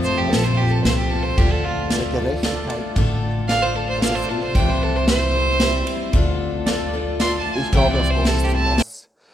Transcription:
Already playing: F2 F3 A3 C4 F4 A4
0.05 C5
0.18 G4
0.30 A#1 A3 C4 F4 A4 C5, snare, ride
0.44 C5
0.57 C4 F4 G4 A4
0.70 A4
0.84 C2 A3 C4 F4 A4 C5, snare, ride
0.97 G4
1.09 A4
1.13 C4 F4
1.22 C5
1.37 D2 D3 A3 D4 F4 G4 A4, kick, ride
1.51 A4
1.64 F4
1.90 A3 D4 F4 A4 D5, snare, ride
2.17 D4 F4 A4
2.43 A3 D4 F4 A4 D5, snare, ride
2.70 ride
2.96 A1 D3 A3 D4 F4 A4, kick, ride
3.48 A3 D4 F4 A4 D5 F5, snare, ride
3.52 A4
3.62 C5
3.75 A4
3.89 C5
4.02 A3 D4 F4 A4 D5 F5, snare, ride
4.15 C5
4.29 D4 F4 A4
4.43 C5
4.55 C2 C3 E3 G3 C4 E4 G5, kick, ride
4.59 C5
4.69 C5
4.83 A4
4.96 C5
5.08 G3 C4 E4 G4 C5, snare, ride
5.35 G3 C4 E4 C5
5.60 G3 C4 E4 G4 C5, snare, ride
5.87 ride
6.13 D2 D3 A3 D4 F4 A4, kick, ride
6.66 A3 D4 F4 A4 D5, snare, ride
6.93 D4 F4 A4
7.19 A3 D4 F4 A4 D5 C6, snare, ride
7.39 A5
7.56 G#5
7.72 C2 C3 E3 G3 C4 E4 C5 G5, kick, ride
7.92 D5
8.10 C5
8.24 G3 C4 E4 G4 A4 C5, snare, ride
8.44 G4
8.51 G3 C4 E4 C5 A5
8.77 G3 C4 E4 G4 C5, snare, ride

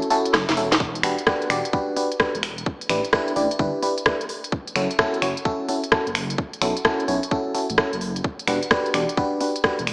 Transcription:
0.02 closed hi-hat
0.10 C#4 E4 F#4 A4, open hi-hat
0.25 closed hi-hat
0.34 F#1, cross-stick, snare
0.49 F#1, snare, closed hi-hat
0.57 E1 C#4 E4 F#4 A4, open hi-hat
0.72 snare, closed hi-hat
0.80 kick
0.95 closed hi-hat
1.03 E1 D4 F#4 G4 B4, finger snap, open hi-hat
1.18 closed hi-hat
1.27 D4 F#4 G4 B4, kick, cross-stick
1.42 closed hi-hat
1.50 E1 D4 F#4 G4 D5, finger snap, open hi-hat
1.65 closed hi-hat
1.73 D4 F#4 G4 B4, kick
1.96 D4 F#4 G4 B4, open hi-hat
2.12 closed hi-hat
2.20 D4 F#4 G4 B4, kick, cross-stick
2.35 E1, closed hi-hat
2.43 finger snap, open hi-hat
2.58 closed hi-hat
2.66 kick
2.81 closed hi-hat
2.89 A1 D4 E4 G4 B4, finger snap, open hi-hat
3.05 closed hi-hat
3.13 D4 E4 G4 B4, kick, cross-stick
3.28 closed hi-hat
3.36 A1 D4 E4 G4 D5, open hi-hat
3.51 closed hi-hat
3.59 G1 D4 E4 G4 B4, kick
3.82 D4 E4 G4 B4, open hi-hat
3.98 closed hi-hat
4.06 D4 E4 G4 B4, kick, cross-stick
4.21 closed hi-hat
4.29 open hi-hat
4.44 closed hi-hat
4.52 kick
4.67 closed hi-hat
4.75 F#1 C#4 E4 F#4 A4, finger snap, open hi-hat
4.91 closed hi-hat
4.99 C#4 E4 F#4 A4, kick, cross-stick
5.14 closed hi-hat
5.22 F#1 C#4 E4 F#4 C#5, finger snap, open hi-hat
5.37 closed hi-hat
5.45 C#4 E4 F#4 A4, kick
5.69 C#4 E4 F#4 A4, open hi-hat
5.84 closed hi-hat
5.92 C#4 E4 F#4 A4, kick, cross-stick
6.07 F#1, closed hi-hat
6.15 finger snap, open hi-hat
6.30 closed hi-hat
6.38 kick
6.53 closed hi-hat
6.61 B1 C#4 E4 F#4 A4, finger snap, open hi-hat
6.77 closed hi-hat
6.85 C#4 E4 F#4 A4, kick, cross-stick
7.00 closed hi-hat
7.08 B1 C#4 E4 F#4 C#5, open hi-hat
7.23 closed hi-hat
7.31 C#4 E4 F#4 A4, kick
7.55 C#4 E4 F#4 A4, open hi-hat
7.70 A1, closed hi-hat
7.78 C#4 E4 F#4 A4, kick, cross-stick
7.93 F#1, closed hi-hat
8.01 open hi-hat
8.16 closed hi-hat
8.24 kick
8.39 closed hi-hat
8.48 E1 D4 F#4 G4 B4, finger snap, open hi-hat
8.63 closed hi-hat
8.71 D4 F#4 G4 B4, kick, cross-stick
8.86 closed hi-hat
8.94 E1 D4 F#4 G4 D5, finger snap, open hi-hat
9.09 closed hi-hat
9.17 D4 F#4 G4 B4, kick
9.41 D4 F#4 G4 B4, open hi-hat
9.56 closed hi-hat
9.64 D4 F#4 G4 B4, kick, cross-stick
9.79 E1, closed hi-hat
9.87 finger snap, open hi-hat

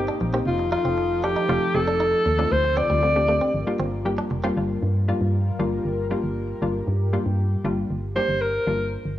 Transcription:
Already playing: G1 A#3 C4 D#4 G4
0.08 D4
0.21 A#1, muted clean electric guitar stroke
0.33 A#3 C4 D#4 G4
0.46 F1 F3 F4 A4
0.59 muted clean electric guitar stroke
0.72 D#4 F4
0.85 F1 C4
0.98 muted clean electric guitar stroke
1.24 D4 G4
1.36 D#4
1.49 F1 A3 C4 D#4 F4
1.75 F1 A3 C4 D#4 G4 A4, muted clean electric guitar stroke
1.88 D4
2.00 D#4
2.26 D#2, muted clean electric guitar stroke
2.39 A3 C4 D4 D#4 F4
2.51 D2 D3 C4 F4 C5
2.64 muted clean electric guitar stroke
2.77 C4 D5
2.90 D2 G3
3.03 A3 C4 D4 F4, muted clean electric guitar stroke
3.16 A3 C4 D4 G4
3.28 A3 C4 D4 G4
3.41 C4
3.54 G1 G3 F4 A#4
3.67 G3 A#3 D4 F4
3.80 G1 C4
4.06 G3 A#3 D4 G4
4.19 D4
4.31 F1, muted clean electric guitar stroke
4.44 G3 A#3 C4 D4 F4
4.57 G1 G3 A#3 D4 F4 A#4
4.83 G2
5.08 G3 A#3 D4 F4
5.21 G2
5.59 G1 G3 A#3 D4 F4
5.85 G1
6.11 G3 A#3 D4 F4
6.23 G1
6.62 G1 G3 A#3 D4 F4 G4
6.88 G2
7.13 G3 A#3 D4 F4
7.26 G2
7.64 G1 G3 A#3 D4 F4
7.90 G1
8.16 G3 A#3 D4 G4 C5
8.29 G1
8.41 A#4
8.67 G1 G3 A#3 D4 F4
9.06 G1

